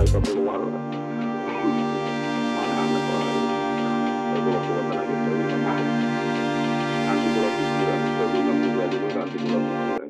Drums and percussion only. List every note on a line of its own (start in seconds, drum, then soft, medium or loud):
0.06 closed hi-hat medium
0.24 snare medium
0.35 closed hi-hat medium
0.92 closed hi-hat medium
1.21 closed hi-hat medium
1.49 closed hi-hat medium
1.78 closed hi-hat medium
2.06 closed hi-hat medium
2.23 closed hi-hat medium
2.35 closed hi-hat medium
2.63 closed hi-hat medium
3.21 closed hi-hat medium
3.49 closed hi-hat medium
3.78 closed hi-hat medium
4.06 closed hi-hat medium
4.35 closed hi-hat medium
4.51 closed hi-hat medium
4.63 closed hi-hat medium
4.92 closed hi-hat medium
5.49 closed hi-hat medium
5.78 closed hi-hat medium
6.01 closed hi-hat medium
6.35 closed hi-hat medium
6.64 closed hi-hat medium
6.80 closed hi-hat medium
6.93 closed hi-hat medium
7.21 closed hi-hat medium
7.79 closed hi-hat medium
8.06 closed hi-hat medium
8.35 closed hi-hat medium
8.63 closed hi-hat medium
8.91 closed hi-hat medium
9.10 closed hi-hat medium
9.21 closed hi-hat soft
9.26 closed hi-hat soft
9.30 closed hi-hat soft
9.38 closed hi-hat soft
9.40 closed hi-hat medium
9.46 closed hi-hat medium
9.49 closed hi-hat medium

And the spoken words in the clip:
iso keluar. Mana aneh Kalau kula tenan nggih dawuh Imam nganti kula figura lho dewe Ghazali nu nganti kula figura